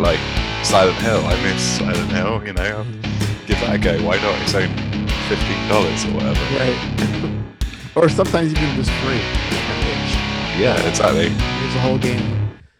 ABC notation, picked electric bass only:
X:1
M:4/4
L:1/16
Q:1/4=95
K:C#m
V:1 name="Picked electric bass" clef=bass
C,,,2 A,,,4 C,,, C,,, B,,,3 C,,, C,,, C,,,2 z | z3 C,,,2 z F,,, C,,, C,,, C,,, C,,,2 C,,, C,,, C,,, C,,, | C,,,2 A,,,4 C,,, C,,, B,,,3 C,,, C,,, C,,,2 z | z3 C,,,2 z F,,, C,,, E,,, D,,, B,,, C,,, D,,,2 C,,,2 |
C,,,2 A,,,4 C,,, C,,, B,,,3 C,,, C,,, C,,,2 z |]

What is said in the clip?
like Silent Hill. I miss Silent Hill, you know, mm-hmm. Give that a go. Why not? It's only $15 or whatever. Right. or sometimes even just free, like an itch. Yeah, exactly. Here's a whole game